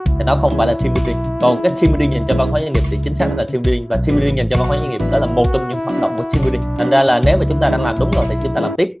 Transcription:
0.06 0.72 C#2 loud
0.06 3.17 E4 loud
0.06 kick loud
0.06 closed hi-hat medium
0.35 0.40 C#3 medium
0.35 closed hi-hat soft
0.50 0.60 E3 medium
0.50 0.61 G#3 medium
0.50 0.69 C#4 medium
0.50 0.61 C#4 medium
0.50 0.70 E4 medium
0.50 0.70 G#4 medium
0.50 closed hi-hat medium
0.79 1.35 B1 medium
0.79 0.85 C#3 medium
0.79 closed hi-hat medium
0.95 kick loud
0.95 cross-stick loud
0.95 closed hi-hat medium
1.24 1.30 C#3 medium
1.24 closed hi-hat medium
1.40 1.50 E3 medium
1.40 1.50 G#3 medium
1.40 1.59 C#4 medium
1.40 1.51 C#4 medium
1.40 1.59 E4 medium
1.40 1.59 G#4 loud
1.40 closed hi-hat medium
1.69 1.75 C#3 medium
1.69 closed hi-hat medium
1.85 2.26 C#2 medium
1.85 kick loud
1.85 closed hi-hat medium
2.14 2.19 C#3 medium
2.14 closed hi-hat soft
2.30 2.56 B1 medium
2.30 2.40 E3 medium
2.30 2.40 G#3 medium
2.30 2.48 C#4 medium
2.30 2.40 C#4 medium
2.30 2.49 E4 loud
2.30 2.49 G#4 loud
2.30 closed hi-hat medium
2.59 2.64 C#3 medium
2.59 muted clean electric guitar stroke soft
2.59 closed hi-hat soft
2.75 3.41 C#2 medium
2.75 kick loud
2.75 cross-stick loud
2.75 closed hi-hat medium
3.03 3.09 C#3 medium
3.03 closed hi-hat medium
3.20 3.29 E3 medium
3.20 3.30 G#3 medium
3.20 3.38 C#4 medium
3.20 3.30 C#4 medium
3.20 3.39 E4 medium
3.20 3.39 G#4 medium
3.20 closed hi-hat medium
3.48 3.54 C#3 medium
3.48 closed hi-hat soft
3.64 kick loud
3.64 closed hi-hat medium
3.94 4.08 B1 loud
3.94 3.99 B2 medium
3.94 closed hi-hat soft
4.09 4.50 A1 medium
4.09 4.19 F#3 medium
4.09 4.20 B3 medium
4.09 4.28 D4 medium
4.09 4.20 D4 medium
4.09 4.28 F#4 medium
4.09 4.29 B4 loud
4.09 closed hi-hat medium
4.38 4.44 B2 medium
4.38 closed hi-hat medium
4.54 4.81 B1 medium
4.54 4.96 F#4 loud
4.54 kick loud
4.54 cross-stick loud
4.54 closed hi-hat medium
4.84 4.89 B2 medium
4.84 closed hi-hat medium
4.99 5.40 A1 medium
4.99 5.09 F#3 medium
4.99 5.09 B3 medium
4.99 5.18 D4 medium
4.99 5.10 D4 medium
4.99 5.46 E4 loud
4.99 5.18 F#4 loud
4.99 5.18 B4 loud
4.99 closed hi-hat medium
5.28 5.34 B2 medium
5.28 closed hi-hat soft
5.44 5.75 F#4 loud
5.44 kick loud
5.44 closed hi-hat medium
5.73 5.79 B2 medium
5.73 6.36 E4 loud
5.73 closed hi-hat soft
5.89 5.99 F#3 medium
5.89 5.99 B3 medium
5.89 6.07 D4 medium
5.89 5.99 D4 medium
5.89 6.08 F#4 medium
5.89 6.08 B4 loud
5.89 closed hi-hat medium
6.18 6.23 B2 medium
6.18 muted clean electric guitar stroke soft
6.18 closed hi-hat soft
6.33 6.74 B1 medium
6.33 7.23 D4 medium
6.33 kick loud
6.33 cross-stick loud
6.33 closed hi-hat medium
6.62 6.68 B2 medium
6.62 closed hi-hat medium
6.78 6.88 F#3 medium
6.78 6.89 B3 medium
6.78 6.97 D4 medium
6.78 6.89 D4 medium
6.78 6.97 F#4 medium
6.78 6.97 B4 medium
6.78 closed hi-hat medium
7.07 7.13 B2 medium
7.07 closed hi-hat soft
7.23 7.90 C#2 loud
7.23 8.76 E4 medium
7.23 kick loud
7.23 closed hi-hat medium
7.52 7.58 C#3 medium
7.52 closed hi-hat soft
7.67 7.78 E3 medium
7.67 7.78 G#3 medium
7.67 7.87 C#4 medium
7.67 7.78 C#4 medium
7.67 7.87 E4 loud
7.67 7.87 G#4 medium
7.67 closed hi-hat medium
7.96 8.52 B1 medium
7.96 8.03 C#3 medium
7.96 closed hi-hat soft
8.12 kick loud
8.12 cross-stick loud
8.12 closed hi-hat medium
8.41 8.47 C#3 medium
8.41 closed hi-hat medium
8.57 8.67 E3 medium
8.57 8.68 G#3 medium
8.57 8.76 C#4 medium
8.57 8.68 C#4 medium
8.57 8.76 E4 medium
8.57 8.76 G#4 medium
8.57 closed hi-hat medium

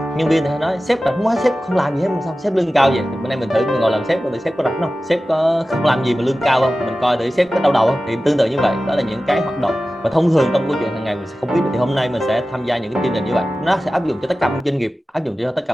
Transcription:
0.00 2.78 D2 medium
0.00 2.78 D3 soft
0.00 0.12 A3 medium
0.00 0.12 D4 medium
0.00 0.13 F#4 medium
0.00 0.12 D5 medium
0.26 1.17 A3 medium
0.26 1.17 D4 medium
0.26 1.17 F#4 medium
0.26 1.17 D5 medium
1.02 1.34 C5 medium
1.36 2.07 F#4 medium
1.36 2.04 A4 medium
1.36 1.70 D5 medium
1.71 2.10 A#4 medium
2.06 2.78 D4 soft
2.06 2.78 F#4 soft
2.06 2.59 A4 medium
2.80 5.68 G1 medium
2.80 5.68 G2 medium
2.80 3.73 A#3 medium
2.80 3.51 D4 medium
2.80 3.54 G4 medium
2.80 3.50 A#4 medium
3.50 3.71 D5 medium
3.55 3.72 G4 medium
3.68 3.89 C5 medium
3.74 3.91 D#4 medium
3.88 4.58 A#4 medium
3.93 4.60 D4 medium
4.65 5.32 D4 medium
4.65 5.32 G4 medium
4.65 5.32 A4 medium
4.65 5.32 A#4 medium
5.70 8.55 A#1 soft
5.70 8.56 A#2 medium
5.70 6.61 G3 medium
5.70 6.61 D4 medium
5.70 6.39 F4 medium
5.70 6.40 A#4 medium
5.70 6.44 D5 medium
6.41 6.59 A#4 medium
6.41 6.61 F5 loud
6.62 6.78 G4 medium
6.62 6.80 D#5 medium
6.80 7.47 F4 medium
6.80 7.47 D5 medium
7.51 8.19 G3 medium
7.51 7.89 D4 medium
7.51 8.19 F4 medium
7.51 7.86 A#4 medium
7.88 8.56 D4 medium
7.88 8.57 A#4 medium
8.58 11.44 C2 medium
8.58 11.44 C3 medium
8.58 9.49 G3 medium
8.58 9.49 C4 medium
8.58 9.49 D#4 medium
8.58 9.49 A#4 medium
8.58 9.26 C5 medium
9.29 9.64 G4 medium
9.29 9.67 D#5 loud
9.68 10.36 F4 medium
9.68 10.41 D5 medium
10.38 11.07 G3 medium
10.38 11.07 C4 medium
10.38 10.74 D#4 medium
10.38 10.72 A#4 medium
10.38 10.72 C5 medium
10.73 11.26 D#4 medium
10.73 11.25 A#4 medium
11.48 12.91 D2 medium
11.48 12.91 D3 medium
11.48 12.39 G3 medium
11.48 12.17 C4 medium
11.48 12.40 D4 medium
11.48 12.23 A4 medium
12.20 12.90 G4 medium
12.20 12.96 C5 medium
12.95 14.38 D2 medium
12.95 14.38 D3 medium
12.95 13.24 F#3 medium
12.95 13.24 C4 medium
12.95 13.24 D4 medium
12.95 13.65 F#4 medium
12.95 13.24 A4 medium
12.95 13.64 D5 medium
13.32 14.01 F#3 medium
13.32 14.00 C4 medium
13.32 14.00 D4 medium
13.32 14.01 A4 medium
14.41 14.60 G1 medium
14.41 14.60 G2 medium
14.41 14.60 G3 medium
14.41 14.60 D4 medium
14.41 14.60 F4 medium
14.41 14.60 A#4 medium

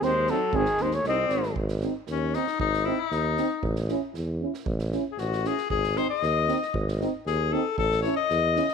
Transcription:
0.00 0.30 D#2 medium
0.00 0.31 G#3 medium
0.00 0.11 C4 medium
0.00 0.13 D#4 medium
0.00 0.32 C5 medium
0.00 snare soft
0.27 0.57 F#3 medium
0.27 0.38 C4 medium
0.27 0.39 D#4 medium
0.27 0.57 A4 medium
0.27 snare soft
0.53 0.67 G#1 loud
0.53 0.84 D#3 medium
0.53 0.63 C4 medium
0.53 0.65 D#4 medium
0.53 0.83 G#4 loud
0.53 kick medium
0.65 snare soft
0.77 1.02 D#2 medium
0.77 0.90 C4 medium
0.77 snare soft
0.82 0.98 G#3 medium
0.82 0.92 D#4 medium
0.82 0.95 C5 medium
0.91 1.05 C#5 medium
0.91 snare soft
0.97 1.07 A3 medium
1.04 1.27 C2 medium
1.04 1.15 C4 medium
1.04 snare soft
1.08 1.55 C4 medium
1.08 1.17 D#4 medium
1.08 1.54 D#5 medium
1.29 1.53 G#1 medium
1.29 1.41 C4 medium
1.29 1.42 D#4 medium
1.29 snare soft
1.43 snare soft
1.56 1.85 G#1 loud
1.56 kick medium
1.68 snare soft
1.81 1.93 C4 soft
1.81 1.93 D#4 medium
1.81 snare soft
2.07 2.37 D#2 medium
2.07 2.36 C#4 medium
2.07 snare soft
2.33 2.44 C4 medium
2.33 2.45 D#4 medium
2.33 2.60 D#4 medium
2.33 snare soft
2.47 snare soft
2.60 2.88 G#1 medium
2.60 2.86 D#4 medium
2.60 kick medium
2.74 snare soft
2.85 2.96 C4 medium
2.85 2.96 D#4 medium
2.85 3.01 E4 medium
3.00 3.77 D#4 medium
3.11 3.40 D#2 medium
3.11 snare soft
3.37 3.48 C4 medium
3.37 3.48 D#4 medium
3.37 snare soft
3.63 3.91 A1 loud
3.63 kick medium
3.76 snare soft
3.88 4.00 C#4 medium
3.88 4.00 E4 medium
3.88 snare soft
4.14 4.44 E2 medium
4.14 snare soft
4.40 4.51 C#4 medium
4.40 4.52 E4 medium
4.54 snare soft
4.66 4.95 A1 loud
4.66 kick medium
4.79 snare soft
4.92 5.03 C#4 medium
4.92 5.04 E4 medium
4.92 snare soft
5.12 5.20 G#4 medium
5.18 5.47 A1 medium
5.18 5.48 F#4 medium
5.18 snare soft
5.32 snare soft
5.44 5.55 C#4 soft
5.44 5.56 E4 soft
5.44 5.70 G#4 medium
5.44 snare soft
5.57 snare soft
5.70 5.99 G#1 medium
5.70 5.99 G#4 medium
5.70 kick medium
5.84 snare soft
5.96 6.07 C4 medium
5.96 6.07 D#4 medium
5.96 6.09 C5 medium
5.96 snare soft
6.10 6.84 D#5 loud
6.22 6.51 D#2 loud
6.22 snare soft
6.47 6.58 C4 medium
6.47 6.59 D#4 medium
6.47 snare soft
6.62 snare soft
6.74 7.03 G#1 loud
6.74 kick medium
6.88 snare soft
7.01 7.11 C4 medium
7.01 7.11 D#4 medium
7.01 snare soft
7.26 7.55 D#2 medium
7.26 7.54 G#4 medium
7.26 snare soft
7.52 7.63 C4 medium
7.52 7.63 D#4 medium
7.52 7.78 A4 medium
7.78 8.07 A1 loud
7.78 8.01 A4 loud
7.78 kick medium
7.91 snare soft
8.02 8.15 C#4 medium
8.02 8.14 E4 medium
8.02 8.15 C#5 medium
8.02 snare soft
8.16 8.73 D#5 loud
8.30 8.59 E2 loud
8.30 snare soft
8.56 8.66 C#4 medium
8.56 8.67 E4 medium
8.56 snare soft
8.68 snare soft

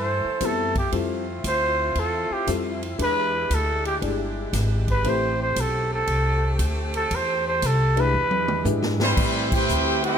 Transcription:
0.00 0.22 G2 medium
0.00 0.75 E3 medium
0.00 2.95 A3 medium
0.00 0.75 A4 medium
0.00 0.47 C5 medium
0.25 muted upright bass stroke soft
0.40 0.91 F#2 medium
0.40 0.72 G3 medium
0.40 0.72 B3 soft
0.40 0.72 C4 soft
0.40 0.72 E4 medium
0.40 0.72 B4 medium
0.40 kick soft
0.40 hi-hat pedal medium
0.40 ride medium
0.45 0.77 A4 medium
0.75 0.92 G4 medium
0.75 kick medium
0.75 ride medium
0.92 1.42 F2 medium
0.92 1.24 G3 medium
0.92 2.96 C4 medium
0.92 1.24 C4 medium
0.92 5.01 E4 medium
0.92 1.24 E4 medium
0.92 2.96 F4 medium
0.92 1.24 F4 medium
0.92 1.24 A4 medium
0.92 kick soft
0.92 ride medium
1.44 1.94 D2 medium
1.44 2.01 C5 medium
1.44 kick soft
1.44 hi-hat pedal medium
1.44 ride medium
1.95 2.28 E2 medium
1.95 kick soft
1.95 ride medium
1.99 2.34 A4 medium
2.30 2.48 G4 medium
2.30 muted upright bass stroke soft
2.47 2.97 F2 medium
2.47 2.78 G3 medium
2.47 2.79 C4 medium
2.47 2.79 E4 medium
2.47 2.79 F4 medium
2.47 2.79 A4 medium
2.47 kick soft
2.47 hi-hat pedal medium
2.47 ride medium
2.83 ride soft
2.99 3.49 E2 medium
2.99 3.30 G#3 medium
2.99 5.03 G#3 medium
2.99 3.30 D4 soft
2.99 5.03 D4 medium
2.99 3.30 E4 medium
2.99 3.30 G4 soft
2.99 9.13 G4 medium
2.99 3.30 B4 medium
2.99 kick soft
2.99 ride medium
3.03 3.56 B4 loud
3.50 4.00 D2 medium
3.50 3.86 A4 medium
3.50 kick soft
3.50 hi-hat pedal medium
3.50 ride medium
3.85 3.96 G4 medium
3.85 ride medium
4.01 4.52 G1 medium
4.01 4.33 G#3 medium
4.01 4.33 D4 soft
4.01 4.33 E4 soft
4.01 4.33 G4 medium
4.01 4.33 D5 medium
4.01 kick soft
4.01 ride medium
4.53 5.03 G#1 medium
4.53 kick soft
4.53 snare soft
4.53 hi-hat pedal medium
4.53 ride medium
4.88 5.10 B4 medium
4.88 kick medium
4.88 ride medium
5.04 5.55 A1 medium
5.04 7.97 A3 medium
5.04 6.49 A3 medium
5.04 7.97 C4 medium
5.04 6.50 C4 medium
5.04 6.50 E4 medium
5.04 6.50 G4 medium
5.04 6.50 B4 medium
5.04 kick soft
5.04 ride medium
5.08 5.41 C5 medium
5.42 5.62 C5 medium
5.56 6.06 B1 medium
5.56 5.93 A4 medium
5.56 kick soft
5.56 hi-hat pedal medium
5.56 ride medium
5.94 6.57 A4 medium
6.07 6.58 C2 medium
6.07 kick soft
6.07 ride medium
6.59 7.09 D2 medium
6.59 kick soft
6.59 hi-hat pedal medium
6.59 ride medium
6.94 7.17 A4 medium
6.94 ride medium
7.11 7.61 E2 medium
7.11 kick soft
7.11 ride medium
7.15 7.47 C5 medium
7.47 7.67 C5 medium
7.62 8.12 C2 medium
7.62 8.01 A4 medium
7.62 kick soft
7.62 hi-hat pedal medium
7.62 ride medium
7.96 8.12 G#3 medium
7.96 8.12 D4 medium
7.96 8.12 E4 medium
7.96 8.12 G4 medium
7.96 8.12 B4 medium
7.96 8.67 B4 loud
7.96 ride medium
8.14 8.64 E2 medium
8.14 9.16 E3 medium
8.14 9.16 G#3 medium
8.14 9.16 D4 medium
8.31 high tom medium
8.48 mid tom medium
8.65 9.15 G#2 loud
8.65 8.97 G#3 medium
8.65 8.97 D4 medium
8.65 8.97 E4 medium
8.65 8.97 G4 medium
8.65 8.97 B4 medium
8.65 floor tom medium
8.65 hi-hat pedal medium
8.82 snare medium
9.00 9.48 E3 medium
9.00 9.48 G3 medium
9.00 9.49 G3 loud
9.00 9.48 C4 medium
9.00 9.49 E4 medium
9.00 9.49 B4 medium
9.00 9.49 C5 loud
9.00 snare loud
9.17 9.67 A2 medium
9.17 10.18 G3 medium
9.17 10.18 A3 medium
9.17 10.18 C4 medium
9.17 10.18 G4 medium
9.17 kick medium
9.17 crash loud
9.52 10.02 C4 loud
9.52 10.02 E4 loud
9.52 10.04 E4 loud
9.52 10.02 G4 loud
9.52 10.04 B4 loud
9.52 10.04 C5 loud
9.52 10.04 G5 loud
9.52 kick loud
9.52 crash medium
9.69 10.18 D2 medium
9.69 hi-hat pedal medium
10.03 10.18 C4 loud
10.03 10.18 E4 medium
10.03 10.18 E4 loud
10.03 10.18 G4 loud
10.03 10.18 B4 loud
10.03 10.18 C5 loud
10.03 10.18 G5 loud
10.03 ride medium

